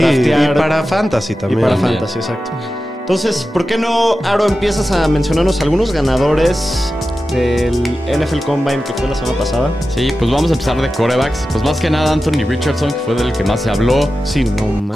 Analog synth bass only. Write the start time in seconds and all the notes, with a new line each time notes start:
4.49 G1
6.33 G1
6.73 A1
7.01 D2
8.98 E1
9.26 A1
10.38 B1
11.22 B1
11.50 E2
13.18 B1
13.46 G1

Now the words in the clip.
draftear. y para Fantasy Y también. para También. Fantasy, exacto. Entonces, ¿por qué no, Aro, empiezas a mencionarnos algunos ganadores del NFL Combine que fue la semana pasada? Sí, pues vamos a empezar de corebacks. Pues más que nada Anthony Richardson, que fue del que más se habló. Sí, no man.